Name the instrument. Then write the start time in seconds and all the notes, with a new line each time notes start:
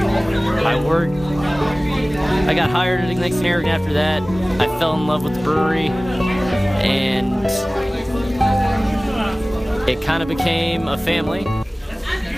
nylon-string guitar
Already playing: A2 G3 C#5
0.27 G3 E4
0.61 D3 B4
0.94 F#3
1.30 D4
1.61 F#3 A4
1.96 D4
2.31 F#3 F#4
2.64 B2 F#4
2.98 F#3
3.31 F#3 D4
3.64 F#2 A#4
3.95 F#3
4.28 F#3 E4
4.61 B2 A4
4.92 F#3
5.25 B3
5.56 F#3 G4
5.89 B3
6.20 F#3 C#5
6.53 G2 D5
6.83 G3
7.15 G4
7.45 B4 E5
7.76 G4
8.08 B3
8.41 G2 G5
8.74 A3
9.08 A4
9.41 C#5
9.75 A4
10.09 C#4
10.40 F#2 F#5
10.74 A3
11.08 A3 D4
11.27 D5
11.46 A2 C#5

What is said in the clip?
I worked. I got hired at Ignition Air. and After that, I fell in love with the brewery, and it kind of became a family.